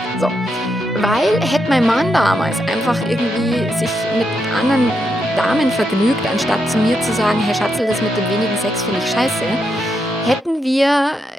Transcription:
Already playing: B2 F#3 B3
0.05 A4 A5
0.12 B2 F#3
0.29 B2 F#3
0.46 B2 F#3 B3 B4 B5
0.63 B2 F#3
0.80 B2 F#3
0.97 B2 F#3 D#4 D#5
1.09 D#4 D#5
1.14 A2 E3 A3
1.32 A2 E3
1.42 D#4 D#5
1.49 A2 E3
1.65 A2 E3
1.82 A2 E3 A3 E4 E5
1.99 A2 E3
2.17 A2 E3
2.34 A2 E3
2.51 A2 E3 C#4 C#5
2.68 A2 E3 A3
2.84 A2 E3
3.01 A2 E3
3.18 A2 E3 A3
3.34 A2 E3
3.52 A2 E3 D#4 D#5
3.69 A2 E3 E4 E5
3.85 A2 E3 A3 E4 E5
4.22 G#4 G#5
4.36 A2 E3 A3 A4 A5
4.55 B4 B5
4.72 A4 A5
4.87 A2 E3 A3 F#4 F#5
5.21 A2 E3 A3 E4 E5
5.71 A2 E3 A3
6.22 A2 E3 A3 C#4 C#5
6.38 E2 B2 E3 D#4 D#5
6.59 D#4 D#5
6.76 D#4 D#5
6.89 E2 B2 E3 E4
6.94 E5
7.08 F#4 F#5
7.25 G#4 G#5
7.39 E2 B2 E3 F#4 F#5
7.60 E4 E5
7.77 E4 E5
7.90 B2 F#3 B3
7.94 D#4 D#5
8.40 B2 F#3 B3
8.91 B2 F#3 B3 D#4 D#5
9.12 E4 E5
9.25 A2 E3 A3
9.29 E4 E5
9.61 G#4 G#5
9.76 A2 E3 A3 A4 A5
10.27 A2 E3 A3 G#4 G#5

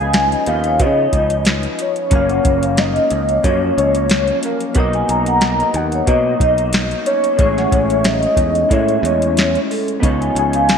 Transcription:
Already playing: C#2 C#3 F3 B3 C#4 D#4 F4 B4 D#5 G#5
0.00 F5
0.13 snare, closed hi-hat
0.32 D#5, closed hi-hat
0.46 D#2 F3 B3 D#4 F5, closed hi-hat
0.64 C#5, closed hi-hat
0.80 C#3 F3 B3 D#4 C#5 D#5, kick, closed hi-hat
1.13 C#2 F3 B3 D#4 D#5, kick, closed hi-hat
1.30 closed hi-hat
1.45 snare, closed hi-hat
1.63 closed hi-hat
1.79 C#5, closed hi-hat
1.96 closed hi-hat
2.10 F#1 F#2 F3 F#3 A#3 C#4 A#4, kick, closed hi-hat
2.15 F5
2.29 F#5, closed hi-hat
2.45 F#1, kick, closed hi-hat
2.62 F5, closed hi-hat
2.77 D#5, snare, closed hi-hat
2.96 D#5, closed hi-hat
3.10 C#2, closed hi-hat
3.29 C#5, closed hi-hat
3.44 F#2 F3 A#3 C#4 C#5, kick, closed hi-hat
3.78 C#2 C#5 D#5, closed hi-hat
3.95 closed hi-hat
4.10 C#5, snare, closed hi-hat
4.28 closed hi-hat
4.43 F#3 C#4 A#4 F5, closed hi-hat
4.60 closed hi-hat
4.74 B1 B2 F#3 A#3 B3 F#4 A#4, kick, closed hi-hat
4.78 D#4 D#5
4.93 G#5, closed hi-hat
5.09 B1 A#5, closed hi-hat
5.26 F#5, closed hi-hat
5.41 snare, closed hi-hat
5.60 D#5, closed hi-hat
5.74 D#2 F#5, closed hi-hat
5.92 C#5, closed hi-hat
6.07 B2 F#3 A#3 D#4 D#5, kick, closed hi-hat
6.11 C#5
6.40 B1 F#3 A#3 D#4 D#5, kick, closed hi-hat
6.58 closed hi-hat
6.73 snare, closed hi-hat
6.91 closed hi-hat
7.06 C#5, closed hi-hat
7.24 closed hi-hat
7.37 A1 A2 G#3 A3 C#4 E4, kick, closed hi-hat
7.41 G#4 C#5
7.58 F#5, snare, closed hi-hat
7.72 A1, kick, closed hi-hat
7.90 E5, closed hi-hat
8.04 D#5, snare, closed hi-hat
8.23 C#5, closed hi-hat
8.37 E2, kick, closed hi-hat
8.55 D#5, closed hi-hat
8.69 A2 G#3 C#4 E4 C#5, kick, closed hi-hat
8.73 E5
8.88 closed hi-hat
9.03 E2 C#5 D#5, closed hi-hat
9.22 closed hi-hat
9.37 C#5, snare, closed hi-hat
9.55 closed hi-hat
9.71 A4, open hi-hat
9.88 closed hi-hat
10.00 C#2 C#3 F3 B3 D#4 F4, kick, closed hi-hat
10.05 C#5
10.21 G#5, closed hi-hat
10.35 C#2 G#5, closed hi-hat
10.53 F5, closed hi-hat
10.69 snare, closed hi-hat

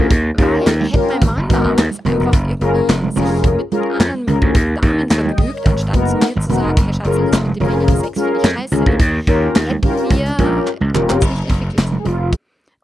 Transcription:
Already playing: C#4 F4 G#4 A#4
0.11 D#2, kick, closed hi-hat, muted conga
0.38 D#2 C#4 F4 G4 A#4, kick, closed hi-hat
0.66 D#2, snare, clap, closed hi-hat, muted conga
0.81 high conga
0.94 C#4 F4 G4 A#4, kick, open hi-hat, muted conga, high conga, low conga
1.09 closed hi-hat
1.22 G#1, kick, closed hi-hat, low conga
1.37 F#1
1.49 G#1 B3 D#4 F#4 A#4, kick, closed hi-hat, high conga
1.64 G#1
1.78 D#2, snare, clap, closed hi-hat
1.91 high conga
2.05 E1 B3 D#4 F#4 A#4, closed hi-hat, muted conga, high conga, low conga
2.20 F1
2.33 F#1, kick, closed hi-hat
2.61 F#1 C#4 F4 G#4 A#4, closed hi-hat
2.89 F1, snare, clap, closed hi-hat
3.04 high conga
3.16 F1 C#4 F4 G#4 A#4, open hi-hat, muted conga, high conga, low conga
3.44 kick, closed hi-hat, low conga
3.71 C#4 F4 G#4 A#4, closed hi-hat, muted conga, high conga
4.00 F2, snare, clap, closed hi-hat
4.14 high conga
4.27 C#2 C#4 F4 G#4 A#4, closed hi-hat, high conga, low conga
4.42 D2, kick
4.55 D#2, kick, closed hi-hat, muted conga
4.83 D#2, kick, closed hi-hat, muted conga
5.10 D#2, snare, clap, closed hi-hat
5.25 D#5 G5, high conga
5.38 D#5, kick, open hi-hat, muted conga, high conga, low conga
5.53 A#4 C#5
5.66 G#1, kick, closed hi-hat, low conga
5.81 closed hi-hat
5.93 F#1 B3 D#4 F#4 A#4, kick, closed hi-hat, high conga
6.21 snare, clap, closed hi-hat, muted conga
6.36 G#1, high conga
6.49 E1 B3 D#4 F#4 A#4, closed hi-hat, high conga, low conga
6.64 F1
6.77 F#1, kick, closed hi-hat, muted conga
7.05 F#1 C#4 F4 G#4 A#4, closed hi-hat
7.32 F1, snare, clap, closed hi-hat
7.48 high conga
7.60 F1 C#4 F4 G#4 A#4, open hi-hat, muted conga, high conga, low conga
7.88 kick, closed hi-hat, low conga
8.03 closed hi-hat
8.16 C#4 F4 G#4 A#4, closed hi-hat, high conga
8.43 F2, snare, clap, closed hi-hat, muted conga
8.58 high conga
8.71 C#2 C#4 F4 G#4 A#4, closed hi-hat, high conga, low conga
8.86 D2, kick
8.99 D#2, kick, closed hi-hat
9.27 D#2 C#4 F4 G4 A#4, kick, closed hi-hat, muted conga
9.55 D#2, snare, clap, closed hi-hat, muted conga
9.70 high conga
9.83 C#4 F4 G4 A#4, kick, open hi-hat, high conga, low conga
9.97 closed hi-hat
10.10 C#2, kick, closed hi-hat, muted conga, low conga
10.26 closed hi-hat
10.38 A#1 C#4 F4 G4 A#4, kick, closed hi-hat, muted conga, high conga
10.65 clap, muted conga
10.81 C#2, high conga
10.94 E1 C#4 F4 G4 A#4, clap, high conga, low conga
11.09 F1, clap
11.22 F#1, kick, crash, muted conga
11.49 F#1, kick, closed hi-hat, muted conga
11.77 F1, snare, clap, closed hi-hat, muted conga
11.92 high conga
11.99 G#4
12.05 F1 F4, closed hi-hat, high conga
12.33 G#4, kick, closed hi-hat, muted conga, low conga

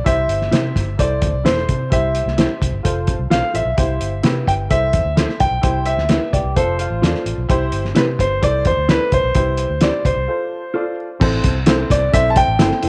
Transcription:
0.04 C2 E4 G4 C5 E5, kick, closed hi-hat
0.28 G1, closed hi-hat
0.42 snare
0.51 C3 E4 G4 C5, snare, closed hi-hat
0.76 G1, kick, snare, closed hi-hat
0.98 C2 E4 A4 C5 D5, kick, closed hi-hat
1.22 D2, kick, closed hi-hat
1.33 C2
1.44 E1 E4 A4 C5, snare, closed hi-hat
1.58 snare
1.69 C3, kick, closed hi-hat
1.90 C2 E4 G4 C5 E5, kick, closed hi-hat
2.15 closed hi-hat
2.26 C2, snare
2.37 E4 G4 C5, snare, closed hi-hat
2.61 C2, kick, closed hi-hat
2.72 G1
2.83 F1 F4 A4 C5, kick, closed hi-hat
3.07 kick, closed hi-hat
3.19 C2
3.30 B1 F4 A4 C5 F5, snare, closed hi-hat
3.54 A1 F4 A4 C5 E5, closed hi-hat
3.65 B1
3.77 C2 E4 G4 C5, kick, closed hi-hat
4.00 G1, closed hi-hat
4.23 C3 E4 G4 B4 C5, snare, closed hi-hat
4.47 G1 G5, kick, closed hi-hat
4.69 C2 E4 A4 C5 E5, kick, closed hi-hat
4.93 E2, kick, closed hi-hat
5.05 D2
5.16 E4 A4 C5, snare, closed hi-hat
5.29 snare
5.40 C2 G5, kick, closed hi-hat
5.51 B1
5.62 C2 E4 G4 C5, kick, closed hi-hat
5.86 E5, closed hi-hat
5.97 D2, snare
6.09 E4 G4 B4 C5, snare, closed hi-hat
6.33 C2 G4 D5, kick, closed hi-hat
6.44 C2
6.56 F1 F4 A4 C5, kick, closed hi-hat
6.79 F4, closed hi-hat
6.90 A1
7.02 E2 F4 A4 C5 D5, snare, closed hi-hat
7.15 snare
7.26 A1, closed hi-hat
7.38 B1
7.49 C2 E4 G4 C5, kick, closed hi-hat
7.72 G1, closed hi-hat
7.85 snare
7.95 C3 E4 G4 B4 C5, snare, closed hi-hat
8.19 G1 C5, kick, snare, closed hi-hat
8.41 C2 E4 A4 C5 D5, kick, closed hi-hat
8.65 E2 C5, kick, closed hi-hat
8.77 D2
8.88 E4 A4 B4 C5 D5, snare, closed hi-hat
9.12 C2 C5, kick, closed hi-hat
9.24 B1
9.35 C2 E4 G4 C5, kick, closed hi-hat
9.57 closed hi-hat
9.70 D2
9.81 E4 G4 C5 D5, snare, closed hi-hat
10.05 C2 C5, kick, closed hi-hat
10.16 C2
10.28 F4 A4 C5
10.74 F4 A4 C5 D5
11.20 A1 C4 E4 A4 C5, kick, crash
11.44 C2, kick, closed hi-hat
11.66 C4 E4 A4 C5, snare, closed hi-hat
11.90 C2 D5, kick, snare, closed hi-hat
12.12 B1 C4 E4 A4 C5 E5, kick, closed hi-hat
12.30 A5
12.36 G5, kick, closed hi-hat
12.48 A1
12.59 G1 C4 E4 A4 C5, snare, closed hi-hat
12.71 snare
12.83 F1 E4 A4 C5, closed hi-hat

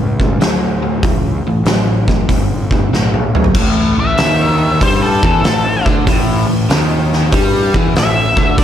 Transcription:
Already playing: C#2 A2 G3
0.20 A2 G3, kick
0.39 D2 A2 F#3, snare, open hi-hat
0.83 A2 F#3
1.03 C#2 A2 E3, kick, open hi-hat
1.43 A2, muted picked electric bass stroke
1.47 E3
1.64 A1 A2 F#3, snare, open hi-hat
2.08 A2 F#3, kick, snare
2.29 G1 A2 G3, kick, open hi-hat
2.71 A2 G3, kick
2.90 B1 A2 F#3, snare
3.14 high tom
3.34 A2 F#3, muted picked electric bass stroke, mid tom
3.44 floor tom
3.55 A1 A2, kick, crash
3.97 A1 A2 E5
4.17 D#2 D#3, snare, open hi-hat
4.81 G2 G3 C5, kick, open hi-hat
5.03 A4
5.23 E2 E3 A4, kick
5.43 A1 A2, snare, open hi-hat
5.86 D2 D3, kick
6.07 A1 A2, kick, open hi-hat
6.47 A1 A2
6.69 D#2 D#3, snare, open hi-hat
7.13 snare
7.32 G2 G3, kick, open hi-hat
7.74 E2 E3, kick
7.95 A1 A2 E5, snare, open hi-hat
8.36 D2 D3, kick
8.58 D2 D3 D5, kick, open hi-hat

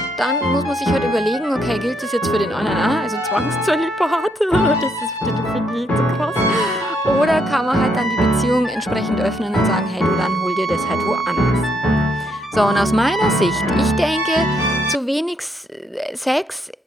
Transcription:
Already playing: F5
0.20 A5
0.41 F2 F3 A3 C4 A4 C6
0.65 G#5
0.86 E2 E3 B3 D4 G#4
1.33 F#5
1.43 E5
1.55 B1 B2 E3 B3 D4 G#4 D5
1.62 E5
1.69 D5
2.00 C#5
2.22 E2 E3 B3 D4 G#4
2.45 G1 B4
2.51 F#1
2.57 G1
2.62 G#1
2.67 A1 A2 E3 A3 C#4 A4
3.14 F#5
3.25 G#5
3.37 E1 E2 E3 A3 C#4 A4
4.52 A1 A2 E3 A3 C#4 A4 A5
4.75 B5
4.98 A5
5.21 E1 E2 E3 A3 C#4 A4
5.44 A1 A2 E3 A3 C#4 A4 E5
5.68 D5
5.89 E1 E2 E3 A3 C#4 A4 C#5
6.35 A1 A2 F#3 A3 C#4 A4 C#6
6.58 B5
6.82 A5
7.05 A1 A2 F#3 A3 C#4 A4
7.28 A1 A2 F#3 A3 C#4 A4 F#5
7.73 A1 A2 F#3 A3 C#4 A4
7.97 B5
8.18 D2 D3 F#3 A3 D4 A4
8.65 A5
8.75 G#5
8.86 A1 A2 F#3 A3 D4 A4 F#5
9.08 D2 D3 F#3 A3 D4 A4
9.54 A1 A2 F#3 A3 D4 A4 B5
9.76 A5
10.00 E2 E3 A3 C#4 A4 C#6
10.68 E2 E3 A3 C#4 A4
10.91 E2 E3 G#3 B3 G#4
11.37 B1 B2 E3 G#3 B3 G#4
11.54 B5
11.63 A5
11.84 D2 D3 F#3 A3 F#4
12.27 D6
12.32 C#6
12.43 D6
12.53 A1 A2 D3 F#3 A3 F#4 C#6
12.75 D2 D3 F#3 A3 F#4
13.01 B5
13.21 A1 A2 D3 F#3 A3 F#4
13.44 C2
13.51 B1
13.56 C2
13.62 C#2
13.67 D2 D3 F#3 B3 F#4 A5
14.12 C#6
14.35 D2 D3 F#3 B3 F#4 B5
14.58 D2 D3 F#3 B3 F#4 D6
14.81 D6

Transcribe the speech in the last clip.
dann muss man sich halt überlegen, okay, gilt das jetzt für den anderen auch? Also Zwangszölibat, das ist, finde ich zu krass. Oder kann man halt dann die Beziehung entsprechend öffnen und sagen, hey, du, dann hol dir das halt woanders. So, und aus meiner Sicht, ich denke, zu wenig Sex